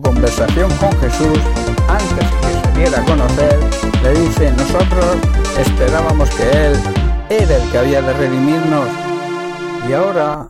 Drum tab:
CC |----------------|----------------|----------------|----------------|
HH |xxoxxxoxxxoxxxox|xxoxxxoxxxoxxxox|xxoxxxoxxxoxxxox|xxoxxxoxxxoxxxox|
SD |----o-------o---|----o-------oo--|----o-------o---|----o-------oo--|
BD |o---o---o---o---|o---o---o---o---|o---o---o---o---|o---o---o---o---|

CC |----x-----------|----------------|
HH |----------------|----------------|
SD |o---------------|----------------|
BD |o---o-----------|----------------|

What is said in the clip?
conversación con Jesús, antes que se diera a conocer, le dice nosotros esperábamos que Él era el que había de redimirnos. Y ahora,